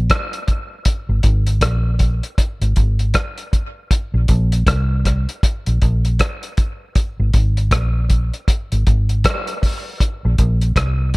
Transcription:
0.10 kick, cross-stick, closed hi-hat
0.33 closed hi-hat
0.48 kick, closed hi-hat
0.85 kick, closed hi-hat
1.09 fingered electric bass G#1
1.23 fingered electric bass G#1, kick, closed hi-hat
1.47 closed hi-hat
1.61 fingered electric bass A#1, kick, cross-stick, closed hi-hat
1.99 kick, closed hi-hat
2.23 closed hi-hat
2.38 kick, closed hi-hat
2.61 fingered electric bass G#1, closed hi-hat
2.76 fingered electric bass G#1, kick, closed hi-hat
2.99 closed hi-hat
3.14 kick, cross-stick, closed hi-hat
3.38 closed hi-hat
3.53 kick, closed hi-hat
3.91 kick, closed hi-hat
4.14 fingered electric bass A#1
4.28 fingered electric bass A#1, kick, closed hi-hat
4.52 closed hi-hat
4.67 fingered electric bass C2, kick, cross-stick, closed hi-hat
5.05 kick, cross-stick, closed hi-hat
5.29 closed hi-hat
5.43 kick, closed hi-hat
5.66 fingered electric bass A#1, closed hi-hat
5.82 fingered electric bass A#1, kick, closed hi-hat
6.05 closed hi-hat
6.19 kick, cross-stick, closed hi-hat
6.43 closed hi-hat
6.57 kick, closed hi-hat
6.95 kick, closed hi-hat
7.20 fingered electric bass G#1
7.34 fingered electric bass G#1, kick, closed hi-hat
7.57 closed hi-hat
7.71 fingered electric bass A#1, kick, cross-stick, closed hi-hat
8.10 kick, closed hi-hat
8.34 closed hi-hat
8.48 kick, closed hi-hat
8.72 fingered electric bass G#1, closed hi-hat
8.87 fingered electric bass G#1, kick, closed hi-hat
9.09 closed hi-hat
9.24 kick, cross-stick, closed hi-hat
9.47 closed hi-hat
9.63 kick, open hi-hat
10.00 kick, closed hi-hat
10.25 fingered electric bass A#1
10.38 fingered electric bass A#1, kick, closed hi-hat
10.61 closed hi-hat
10.76 fingered electric bass C2, kick, cross-stick, closed hi-hat

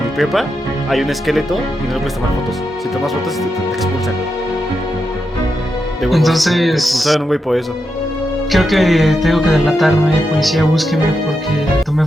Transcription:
Already playing: french horn section G#3 F4, violin section F4 G#4
0.00 viola section C#4
0.20 cello section C#3, viola section G#3
0.43 cello section C#3, viola section F3
0.66 double bass section C#2, cello section C#3, viola section C#4
0.89 cello section C#3, viola section G#3
1.34 cello section C#3, viola section G#3
1.57 cello section C#3, viola section C#4
1.79 cello section C#3, viola section G#3
2.01 cello section C#3, viola section F3
2.22 double bass section F#1, cello section F#2, french horn section A#3 F#4, viola section C#4, violin section F#4 A#4, taiko
2.45 cello section F#2, viola section A#3
2.90 cello section F#2, viola section A#3
3.12 cello section F#2, viola section C#4
3.34 cello section F#2, viola section A#3
3.57 cello section F#2, viola section F#3
3.78 double bass section F#1, cello section F#2, viola section C#4
4.01 cello section F#2, viola section A#3
4.46 cello section F#2, viola section A#3
4.68 cello section F#2, viola section C#4
4.91 cello section F#2, viola section A#3
5.14 cello section F#2, viola section F#3
5.34 double bass section B1, cello section B2, viola section D#4, french horn section D#4, violin section F#4 B4, taiko
5.38 french horn section B3
5.57 cello section B2, viola section B3
6.02 cello section B2, viola section B3, taiko
6.25 cello section B2, viola section D#4
6.48 cello section B2, viola section B3
6.70 cello section B2, viola section F#3
7.61 french horn section B3, violin section B4
7.84 french horn section C#4, violin section C#5
8.52 double bass section G#1, cello section G#2, trombone section D#3 B3, french horn section D#4, violin section G#4 D#5, viola section G#4 B4, taiko
8.76 double bass section G#1, cello section G#2, viola section G#4 B4, violin section B4 G#5
8.97 double bass section G#1, cello section G#2, viola section G#4 B4, violin section D#5 B5
9.23 taiko
9.43 double bass section G#1, cello section G#2, french horn section F4, violin section G#4 D#5 F5, viola section G#4 B4
9.88 double bass section G#1, cello section G#2, viola section G#4 B4, violin section D#5 B5
10.11 double bass section G#1, cello section G#2, french horn section D#4, violin section G#4 D#5, viola section G#4 B4
10.34 double bass section G#1, cello section G#2, viola section G#4 B4, violin section B4 G#5
10.56 double bass section G#1, cello section G#2, french horn section B3, viola section G#4 B4, violin section B4 D#5 B5
10.80 french horn section C#4, violin section C#5
11.00 double bass section G#1, cello section G#2, french horn section D#4, violin section G#4 D#5, viola section G#4 B4
11.45 double bass section G#1, cello section G#2, viola section G#4 B4, violin section D#5 B5
11.67 double bass section A#1, cello section A#2, trombone section C#3 A#3, violin section F4 C#5 F5, french horn section F4, viola section C#5, taiko

